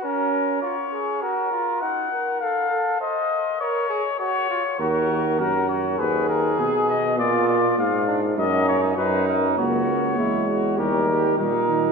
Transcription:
0.03 C#4 A#4
0.62 F4 C#5
0.93 G#4
1.22 F#4 A#4
1.52 F4
1.82 D#4 F#5
2.12 A#4
2.41 A4 F5
2.71 A4
3.01 C5 D#5
3.61 A#4 C#5
3.90 G#4
4.20 F#4 C#5
4.50 F4
4.79 D#2 F#4 A#4
5.39 F#2 F#4 A#4
5.69 C#5
5.98 D#2 G#4 B4
6.29 A#4
6.58 B2 G#4
6.90 D#5
7.18 A#2 F4 D5
7.49 D5
7.77 G#2 F4 F5
8.08 D4
8.38 F#2 D#4 D#5
8.68 C#5
8.98 F#2 D#4 B4
9.28 A#4
9.58 C#2 A#3 F#4 C#5
10.17 E2 G#3 E4
10.48 F#4
10.77 D#2 G3 G4 A#4
11.08 G4
11.38 A#2 G3 D#4 A#4
11.68 D#3

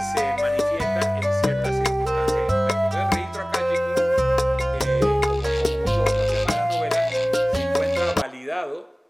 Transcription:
Already playing: G1 F4 G5
0.17 B3 F5, high bongo, maracas
0.38 D5, claves, maracas
0.59 D4, high bongo, maracas
0.80 G2 B3 E5, high bongo, maracas
1.02 high bongo, maracas
1.22 D4 D5, high bongo, claves, maracas
1.43 C2 B4, high bongo, low bongo, maracas
1.64 G4, high bongo, maracas
1.85 high bongo, claves, maracas
2.06 C4 A#4, maracas
2.28 high bongo, maracas
2.48 G2 E4 C5, maracas
2.69 E5, high bongo, claves, maracas
2.91 G4 G5, maracas
3.12 F2 E4, high bongo, low bongo, claves, maracas
3.33 maracas
3.54 C4 C5, high bongo, maracas
3.75 claves, maracas
3.97 F4, high bongo, maracas
4.18 C2 C4, high bongo, maracas
4.38 high bongo, maracas
4.59 F4, high bongo, claves, maracas
4.80 C#2 C5, high bongo, maracas
5.00 G#4, low bongo, maracas
5.22 high bongo, long guiro, claves, maracas
5.44 C#4 A#4, maracas
5.65 high bongo, short guiro, maracas
5.85 G#1 F4 C5, short guiro, maracas
6.06 high bongo, long guiro, claves, maracas
6.28 G#4, maracas
6.47 A#1 F4 F5, high bongo, low bongo, short guiro, claves, maracas
6.70 short guiro, maracas
6.90 C#4 E5, high bongo, long guiro, maracas
7.12 C5, claves, maracas
7.33 F4, high bongo, short guiro, maracas
7.53 F2 C#4 C#5, high bongo, short guiro, maracas
7.75 high bongo, long guiro, maracas
7.96 F4 C5, high bongo, claves, maracas
8.16 F#2 C#5 E5, high bongo, low bongo, short guiro, maracas

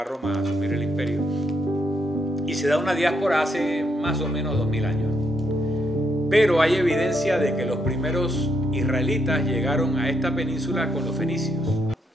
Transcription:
0.23 G2
0.71 D3
1.19 B3
1.67 G4
2.15 B3
3.10 G4
3.57 D4
4.05 D2
4.53 A2
5.01 D3
5.48 A3
5.95 D3
6.90 A3 E5
7.14 D5
7.38 G3
7.85 C2
8.33 G2
8.81 C3
9.29 G3
9.76 C3
10.71 G3
11.19 E3
11.67 A2

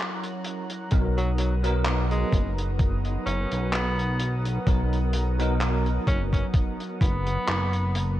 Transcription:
Already playing: F#3 C#4 E4 A#4 C#5 F#5 A#5 F#6
0.24 closed hi-hat
0.44 closed hi-hat
0.70 closed hi-hat
0.91 B1 F#3 B3 D#4 A#4 F#5 D#6, kick, closed hi-hat
1.17 F#3, closed hi-hat
1.38 F#3, closed hi-hat
1.63 F#3 B3 D#4 A#4, closed hi-hat
1.85 clap, closed hi-hat
2.11 G#3, closed hi-hat
2.32 F#1, kick, closed hi-hat
2.58 closed hi-hat
2.79 kick, closed hi-hat
3.05 closed hi-hat
3.26 F#1 C#4, closed hi-hat
3.52 B1, closed hi-hat
3.72 B3, clap, closed hi-hat
3.99 closed hi-hat
4.20 closed hi-hat
4.45 closed hi-hat
4.66 B1 F#3 B3 D#4 A#4, kick, closed hi-hat
4.93 closed hi-hat
5.13 closed hi-hat
5.38 F#3 B3 D#4 A#4, closed hi-hat
5.61 clap, closed hi-hat
5.86 closed hi-hat
6.07 F#1 C#4, kick, closed hi-hat
6.33 C#4, kick, closed hi-hat
6.54 kick, closed hi-hat
6.80 closed hi-hat
7.01 F#1 B3, kick, closed hi-hat
7.27 closed hi-hat
7.48 F#1, clap, closed hi-hat
7.73 closed hi-hat
7.95 closed hi-hat

